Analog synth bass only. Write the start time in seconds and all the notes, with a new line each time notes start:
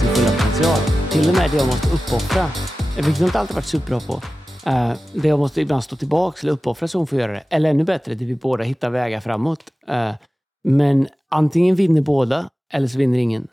Already playing: G1
0.15 G1
0.39 G1
0.63 G1
0.87 G1
1.11 G2
1.35 G1
1.59 G1
1.83 D2
2.07 G1
2.31 G1
2.55 G1
2.79 G1
3.03 G2
3.27 G1
3.51 G1
3.75 D2
3.99 G1
4.23 G1
4.47 G1
4.71 G1
4.95 G2
5.19 G1
5.43 G1
5.67 D2
5.91 G1
6.15 G1
6.39 G1
6.63 G1
6.87 G2
7.11 G1
7.35 G1
7.59 G1
7.83 G1
8.07 G1
8.31 G1